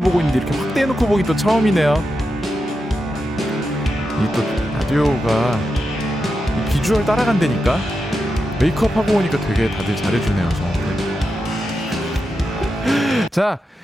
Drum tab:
CC |----------------|----------------|----------------|----------------|
RD |----------------|----------------|x-x-x-x-x-x-x-x-|x-x-x-x-x-x-x-x-|
HH |x-x-x-x-x-x-x-x-|x-x-x-x-x-x-x-x-|----------------|----------------|
SD |----o-------o---|----o-------oo--|----o-------o---|----o-------o---|
BD |o-o-----o-------|o-o-----o-------|o-----o-o-o-----|o-----o-o-o-----|

CC |x---------------|----------------|x---------------|
RD |--x-x-x-x-x-x-x-|x-x-x-x-x-x-x-x-|--x-x-x-x-x-x-x-|
HH |----------------|----------------|----------------|
SD |----o-------o---|----o-------o---|----o-------o---|
BD |o-----o-o-o-----|o-----o-o-o---o-|------o-o-o-----|